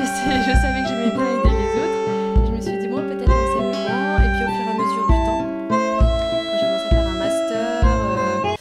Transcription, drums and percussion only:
0.54 kick
1.45 kick
2.36 kick
3.27 kick
4.18 kick
5.09 kick
6.00 kick
6.91 kick
7.82 kick

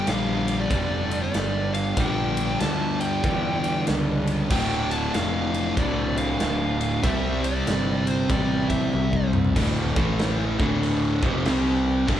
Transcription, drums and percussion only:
0.07 snare, ride
0.48 ride
0.71 kick, ride
1.11 ride
1.34 snare, ride
1.74 ride
1.97 kick, ride
2.37 ride
2.60 snare, ride
3.01 ride
3.24 kick, ride
3.64 ride
3.87 snare, ride
4.27 ride
4.50 kick, crash
4.91 ride
5.14 snare, ride
5.54 ride
5.77 kick, ride
6.17 ride
6.40 snare, ride
6.81 ride
7.04 kick, ride
7.44 ride
7.67 snare, ride
8.07 ride
8.30 kick, ride
8.70 kick, ride
8.93 high tom
9.13 kick
9.33 mid tom
9.45 floor tom
9.56 kick, crash
9.96 kick
10.19 snare, crash
10.60 kick
10.83 crash
11.23 kick
11.45 snare, crash
12.08 kick, crash

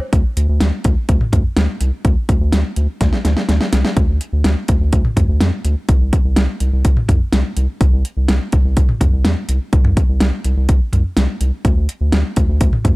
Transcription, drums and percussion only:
0.13 kick, closed hi-hat
0.37 closed hi-hat
0.60 snare, closed hi-hat
0.84 kick, closed hi-hat
1.09 kick, closed hi-hat
1.21 mid tom
1.33 kick, closed hi-hat, mid tom
1.57 snare, closed hi-hat
1.81 closed hi-hat
2.05 kick, closed hi-hat
2.29 kick, closed hi-hat
2.52 snare, closed hi-hat
2.76 closed hi-hat
3.01 kick, snare, closed hi-hat
3.13 snare
3.25 snare, closed hi-hat
3.37 snare
3.49 snare, closed hi-hat
3.61 snare
3.73 snare, closed hi-hat
3.85 snare
3.97 kick, closed hi-hat
4.21 closed hi-hat
4.44 snare, closed hi-hat
4.68 kick, closed hi-hat
4.93 kick, closed hi-hat
5.05 mid tom
5.17 kick, closed hi-hat, mid tom
5.41 snare, closed hi-hat
5.65 closed hi-hat
5.89 kick, closed hi-hat
6.13 kick, closed hi-hat
6.36 snare, closed hi-hat
6.60 closed hi-hat
6.85 kick, closed hi-hat
6.97 mid tom
7.09 kick, closed hi-hat, mid tom
7.33 snare, closed hi-hat
7.57 closed hi-hat
7.81 kick, closed hi-hat
8.05 closed hi-hat
8.28 snare, closed hi-hat
8.52 kick, closed hi-hat
8.77 kick, closed hi-hat
8.89 mid tom
9.01 kick, closed hi-hat, mid tom
9.25 snare, closed hi-hat
9.49 closed hi-hat
9.73 kick, closed hi-hat
9.85 mid tom
9.97 kick, closed hi-hat
10.20 snare, closed hi-hat
10.44 closed hi-hat
10.69 kick, closed hi-hat
10.93 closed hi-hat, mid tom
11.17 snare, closed hi-hat
11.41 closed hi-hat
11.65 kick, closed hi-hat
11.89 closed hi-hat
12.12 snare, closed hi-hat
12.36 kick, closed hi-hat
12.61 kick, closed hi-hat
12.73 mid tom
12.85 kick, closed hi-hat, mid tom

